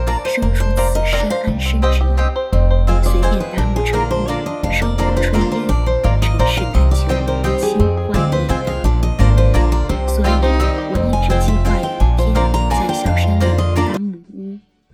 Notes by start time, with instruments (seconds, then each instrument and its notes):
Already playing: upright bass A#1, five-string banjo A#4 C5
0.07 mandolin A#3 F4 D5 A#5, five-string banjo D4, steel-string acoustic guitar D5
0.25 steel-string acoustic guitar C5, five-string banjo C5
0.42 upright bass F1, five-string banjo A#3, steel-string acoustic guitar A#4
0.60 five-string banjo D4, steel-string acoustic guitar C5
0.77 mandolin A#3 F4 D5 A#5, five-string banjo C5, steel-string acoustic guitar D5
0.95 five-string banjo A#4, steel-string acoustic guitar D#5
1.12 mandolin A#3 F4 D5 A#5, five-string banjo C4, steel-string acoustic guitar D5
1.20 five-string banjo D4
1.30 five-string banjo C5, steel-string acoustic guitar F5
1.47 upright bass C2, five-string banjo G3
1.66 five-string banjo C4
1.82 mandolin C4 G4 D#5 G5, five-string banjo C5
2.01 five-string banjo G4
2.17 mandolin C4 G4 D#5 G5, five-string banjo C4
2.36 five-string banjo C5
2.52 upright bass F1, steel-string acoustic guitar F2, five-string banjo C4
2.70 five-string banjo C5
2.87 steel-string acoustic guitar F3 G#3 C4 F4, mandolin C4 F4 C5 G#5, five-string banjo F4
3.05 steel-string acoustic guitar C4 F4 D5, five-string banjo G#4
3.22 steel-string acoustic guitar F3 G#3 C4 F4 C5, mandolin C4 F4 C5 G#5, five-string banjo C5
3.40 five-string banjo G#4, steel-string acoustic guitar B4
3.57 upright bass A#1, steel-string acoustic guitar A#2 A#4, five-string banjo D4
3.76 five-string banjo F4, steel-string acoustic guitar G#4
3.93 steel-string acoustic guitar D3 A#3 D4 F4 A#4, mandolin A#3 F4 D5 A#5, five-string banjo A#4
4.11 five-string banjo D4, steel-string acoustic guitar C5
4.28 steel-string acoustic guitar D3 A#3 D4 F4 D5, mandolin A#3 F4 D5 A#5, five-string banjo F4
4.46 five-string banjo D4, steel-string acoustic guitar D4 F4 D#5
4.63 upright bass F1, steel-string acoustic guitar F2 F5, five-string banjo D4
4.82 five-string banjo A#4, steel-string acoustic guitar D5
4.98 steel-string acoustic guitar D3 A#3 D4 F4 C5, mandolin A#3 F4 D5 A#5, five-string banjo D4
5.16 steel-string acoustic guitar D4 F4 B4, five-string banjo C5
5.33 steel-string acoustic guitar D3 A#3 D4 F4 A#4, mandolin A#3 F4 D5 A#5, five-string banjo C4
5.41 five-string banjo D4
5.52 five-string banjo A#4, steel-string acoustic guitar C5
5.69 upright bass A#1, steel-string acoustic guitar A#2 D5, five-string banjo D4
5.86 steel-string acoustic guitar C5, five-string banjo C5
6.03 upright bass G#1, steel-string acoustic guitar G#2 D5, mandolin A#3 F4 D5 A#5, five-string banjo F4
6.22 five-string banjo A#4, steel-string acoustic guitar D#5
6.39 upright bass A#1, steel-string acoustic guitar A#2 D5, mandolin A#3 F4 D5 A#5, five-string banjo C5
6.57 five-string banjo A#4, steel-string acoustic guitar F5
6.74 upright bass C2, steel-string acoustic guitar C3 D#5, five-string banjo C4
6.91 five-string banjo G4, steel-string acoustic guitar D5
7.09 steel-string acoustic guitar D#3 G3 C4 G4 C5, mandolin C4 G4 D#5 G5, five-string banjo C4
7.28 steel-string acoustic guitar A#4, five-string banjo C5
7.44 steel-string acoustic guitar D#3 G3 C4 G4 C5, mandolin C4 G4 D#5 G5, five-string banjo C4
7.62 five-string banjo G4, steel-string acoustic guitar G#4
7.79 upright bass F2, steel-string acoustic guitar F2, five-string banjo C4
7.97 five-string banjo G#4
8.14 upright bass D2, steel-string acoustic guitar F3 G#3 C4 F4 D5, mandolin C4 F4 C5 G#5, five-string banjo C4
8.31 steel-string acoustic guitar C4 F4 B4, five-string banjo C5
8.49 upright bass C2, steel-string acoustic guitar F3 G#3 C4 F4 C5, mandolin C4 F4 C5 G#5, five-string banjo C4
8.67 five-string banjo G#4, steel-string acoustic guitar F5
8.84 upright bass A#1, steel-string acoustic guitar A#2 D5, five-string banjo D4
9.03 steel-string acoustic guitar D#5
9.19 upright bass G#1, steel-string acoustic guitar D3 A#3 D4 F4 C5, mandolin A#3 F4 D5 A#5, five-string banjo D4
9.37 steel-string acoustic guitar B4, five-string banjo C5
9.54 upright bass A#1, steel-string acoustic guitar D3 A#3 D4 F4 A#4, mandolin A#3 F4 D5 A#5, five-string banjo D4
9.72 five-string banjo A#4, steel-string acoustic guitar D5
9.89 upright bass C2, steel-string acoustic guitar C3 C5, five-string banjo C4
10.08 five-string banjo G4
10.24 steel-string acoustic guitar D#3 G3 C4 G4, mandolin C4 G4 D#5 G5, five-string banjo C4, fiddle F4
10.42 steel-string acoustic guitar C4 G4, fiddle D#4, five-string banjo C5
10.59 steel-string acoustic guitar D#3 G3 C4 G4, mandolin C4 G4 D#5 G5, five-string banjo C4
10.78 five-string banjo G4
10.95 upright bass F1, steel-string acoustic guitar F2, five-string banjo C4
11.13 five-string banjo F4, steel-string acoustic guitar G#5
11.29 steel-string acoustic guitar F3 G#3 C4 F4 G5, mandolin C4 F4 C5 G#5, five-string banjo C5
11.48 steel-string acoustic guitar C4 F4 E5, five-string banjo F4
11.65 steel-string acoustic guitar F3 G#3 C4 F4 F5, mandolin C4 F4 C5 G#5, five-string banjo C4
11.83 five-string banjo F4, steel-string acoustic guitar G5
12.00 upright bass A#1, steel-string acoustic guitar A#2 G#5, five-string banjo D4
12.18 five-string banjo F4, steel-string acoustic guitar C5
12.35 steel-string acoustic guitar D3 A#3 D4 F4 F5, mandolin A#3 F4 D5 A#5, five-string banjo C5
12.54 five-string banjo F4, steel-string acoustic guitar A#5
12.70 steel-string acoustic guitar D3 A#3 D4 F4 G#5, mandolin A#3 F4 D5 A#5, five-string banjo D4
12.89 five-string banjo F4, steel-string acoustic guitar G5
13.05 upright bass F2, steel-string acoustic guitar F2 F5, five-string banjo D4
13.24 five-string banjo F4
13.40 steel-string acoustic guitar D3 A#3 D4 F4, mandolin A#3 F4 D5 A#5, five-string banjo C5
13.58 five-string banjo F4, steel-string acoustic guitar D#5
13.75 steel-string acoustic guitar D3 A#3 D4 F4 D5, mandolin A#3 F4 D5 A#5, five-string banjo D4
13.94 five-string banjo F4, steel-string acoustic guitar D#5